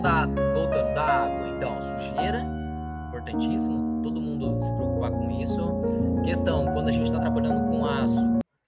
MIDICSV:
0, 0, Header, 1, 2, 480
1, 0, Start_track
1, 0, Key_signature, -5, "minor"
1, 0, Tempo, 703400
1, 27, Time_signature, 6, 3, 24, 8
1, 988, Tempo, 747198
1, 2908, Tempo, 695249
1, 3868, Tempo, 674157
1, 5708, End_track
2, 0, Start_track
2, 0, Title_t, "Grand piano"
2, 0, Program_c, 0, 0
2, 0, Control_c, 0, 64, 127
2, 25, Note_on_c, 0, 37, 65
2, 38, Control_c, 0, 64, 0
2, 140, Control_c, 0, 64, 127
2, 250, Note_on_c, 0, 73, 89
2, 491, Note_on_c, 0, 75, 78
2, 494, Note_off_c, 0, 73, 0
2, 735, Note_on_c, 0, 77, 99
2, 739, Note_off_c, 0, 75, 0
2, 745, Note_on_c, 0, 65, 54
2, 747, Note_on_c, 0, 61, 44
2, 1439, Note_off_c, 0, 37, 0
2, 1441, Note_off_c, 0, 65, 0
2, 1442, Note_off_c, 0, 61, 0
2, 1457, Note_on_c, 0, 78, 74
2, 1462, Note_off_c, 0, 77, 0
2, 1467, Note_on_c, 0, 39, 50
2, 1479, Control_c, 0, 64, 0
2, 1599, Control_c, 0, 64, 127
2, 2188, Note_off_c, 0, 78, 0
2, 2197, Note_on_c, 0, 58, 45
2, 2198, Note_on_c, 0, 63, 46
2, 2883, Note_off_c, 0, 39, 0
2, 2884, Note_off_c, 0, 58, 0
2, 2885, Note_off_c, 0, 63, 0
2, 2902, Note_on_c, 0, 73, 40
2, 2903, Note_on_c, 0, 34, 40
2, 2920, Control_c, 0, 64, 0
2, 3022, Control_c, 0, 64, 127
2, 3032, Note_on_c, 0, 80, 43
2, 3099, Note_off_c, 0, 73, 0
2, 3150, Note_on_c, 0, 41, 39
2, 3153, Note_on_c, 0, 73, 43
2, 3226, Note_off_c, 0, 80, 0
2, 3272, Note_on_c, 0, 70, 35
2, 3347, Note_off_c, 0, 73, 0
2, 3383, Note_on_c, 0, 58, 37
2, 3386, Note_on_c, 0, 80, 37
2, 3466, Note_off_c, 0, 70, 0
2, 3511, Note_on_c, 0, 73, 39
2, 3538, Note_off_c, 0, 41, 0
2, 3582, Note_off_c, 0, 80, 0
2, 3636, Note_on_c, 0, 56, 39
2, 3637, Note_on_c, 0, 80, 40
2, 3702, Note_off_c, 0, 73, 0
2, 3757, Note_on_c, 0, 73, 41
2, 3768, Note_off_c, 0, 58, 0
2, 3822, Note_off_c, 0, 80, 0
2, 3868, Note_off_c, 0, 56, 0
2, 3868, Note_on_c, 0, 58, 41
2, 3872, Note_on_c, 0, 70, 46
2, 3941, Note_off_c, 0, 73, 0
2, 3988, Note_on_c, 0, 41, 45
2, 4060, Note_off_c, 0, 70, 0
2, 4098, Note_off_c, 0, 41, 0
2, 4109, Note_on_c, 0, 41, 44
2, 4111, Note_on_c, 0, 80, 42
2, 4228, Note_on_c, 0, 73, 45
2, 4250, Note_off_c, 0, 58, 0
2, 4300, Note_off_c, 0, 80, 0
2, 4314, Note_off_c, 0, 34, 0
2, 4338, Note_off_c, 0, 73, 0
2, 4347, Note_off_c, 0, 41, 0
2, 4348, Note_on_c, 0, 73, 48
2, 4349, Note_on_c, 0, 39, 52
2, 4358, Control_c, 0, 64, 0
2, 4467, Note_on_c, 0, 78, 55
2, 4479, Control_c, 0, 64, 127
2, 4541, Note_off_c, 0, 73, 0
2, 4586, Note_on_c, 0, 46, 42
2, 4587, Note_on_c, 0, 73, 47
2, 4660, Note_off_c, 0, 78, 0
2, 4712, Note_on_c, 0, 70, 44
2, 4779, Note_off_c, 0, 73, 0
2, 4829, Note_on_c, 0, 78, 49
2, 4831, Note_on_c, 0, 58, 51
2, 4901, Note_off_c, 0, 70, 0
2, 4946, Note_on_c, 0, 73, 46
2, 4970, Note_off_c, 0, 46, 0
2, 5019, Note_off_c, 0, 78, 0
2, 5058, Note_on_c, 0, 56, 45
2, 5059, Note_on_c, 0, 78, 55
2, 5137, Note_off_c, 0, 73, 0
2, 5177, Note_on_c, 0, 73, 49
2, 5211, Note_off_c, 0, 58, 0
2, 5253, Note_off_c, 0, 78, 0
2, 5298, Note_on_c, 0, 58, 49
2, 5300, Note_off_c, 0, 56, 0
2, 5302, Note_on_c, 0, 70, 45
2, 5372, Note_off_c, 0, 73, 0
2, 5413, Note_on_c, 0, 46, 52
2, 5495, Note_off_c, 0, 70, 0
2, 5522, Note_off_c, 0, 46, 0
2, 5533, Note_on_c, 0, 46, 46
2, 5536, Note_on_c, 0, 78, 47
2, 5658, Note_on_c, 0, 73, 48
2, 5688, Note_off_c, 0, 58, 0
2, 5708, Note_off_c, 0, 39, 0
2, 5708, Note_off_c, 0, 46, 0
2, 5708, Note_off_c, 0, 73, 0
2, 5708, Note_off_c, 0, 78, 0
2, 5708, End_track
0, 0, End_of_file